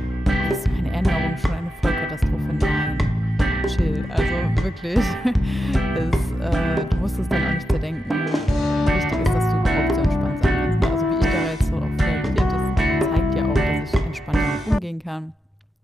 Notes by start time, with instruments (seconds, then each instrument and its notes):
Already playing: fretless electric bass B1
0.26 fretless electric bass C2, clean electric guitar B3 E4 G4, kick, closed hi-hat, low bongo
0.51 high bongo
0.66 fretless electric bass B1, kick
1.05 fretless electric bass C2, clean electric guitar B3 E4 G4, kick, closed hi-hat, high bongo
1.44 kick, cross-stick
1.83 clean electric guitar B3 E4 G4, kick, closed hi-hat, low bongo
2.09 muted clean electric guitar stroke
2.22 fretless electric bass D2, kick
2.60 clean electric guitar A3 C4 G4, kick, closed hi-hat, high bongo
2.87 fretless electric bass B1
3.00 fretless electric bass A1, kick, cross-stick
3.39 fretless electric bass B1, clean electric guitar A3 C4 G4, kick, closed hi-hat, low bongo
3.64 high bongo
3.79 fretless electric bass C2, kick
4.17 fretless electric bass B1, clean electric guitar A3 C4 G4, kick, closed hi-hat, high bongo
4.43 fretless electric bass A1
4.57 kick, cross-stick
4.96 clean electric guitar A3 C4 G4, kick, closed hi-hat, low bongo
5.21 muted clean electric guitar stroke
5.35 fretless electric bass C2, kick
5.73 clean electric guitar B3 E4 G4, kick, closed hi-hat, high bongo
5.99 fretless electric bass B1
6.13 fretless electric bass B1, kick, cross-stick, high bongo
6.52 fretless electric bass C2, clean electric guitar B3 E4 G4, kick, closed hi-hat, low bongo
6.77 high bongo
6.92 fretless electric bass B1, kick
7.31 fretless electric bass C2, clean electric guitar B3 E4 G4, high bongo
7.70 kick, high bongo
8.09 clean electric guitar B3 E4 G4, low bongo
8.33 muted clean electric guitar stroke, snare
8.48 fretless electric bass D2, trombone D4, kick, crash
8.86 clean electric guitar A3 D4 F#4, kick, closed hi-hat
9.11 fretless electric bass B1, trombone E4, cross-stick
9.26 fretless electric bass A1, trombone F#4, kick, cross-stick
9.65 fretless electric bass B1, clean electric guitar A3 D4 F#4, trombone E4, kick, closed hi-hat
9.90 high bongo
10.04 fretless electric bass C2, trombone D4, kick
10.43 fretless electric bass B1, clean electric guitar A3 D4 F#4, trombone F#4, kick, closed hi-hat, high bongo
10.67 fretless electric bass A1
10.82 trombone E4, kick, cross-stick, high bongo
11.22 clean electric guitar A3 D4 F#4, kick, open hi-hat, low bongo
11.46 muted clean electric guitar stroke
11.60 fretless electric bass D2, kick, hi-hat pedal
11.99 clean electric guitar A3 D4 F#4, trombone D4, kick, closed hi-hat
12.24 fretless electric bass C2, cross-stick
12.38 fretless electric bass C2, trombone F#4, kick, cross-stick
12.76 fretless electric bass D2, clean electric guitar A3 D4 F#4, trombone E4, kick, closed hi-hat
13.01 high bongo
13.16 fretless electric bass C2, kick
13.55 fretless electric bass D2, clean electric guitar A3 D4 F#4, trombone D4, kick, closed hi-hat, high bongo
13.93 kick, cross-stick, high bongo
14.33 clean electric guitar A3 D4 F#4, kick, open hi-hat, low bongo
14.59 muted clean electric guitar stroke
14.71 fretless electric bass D2, trombone D4, kick, hi-hat pedal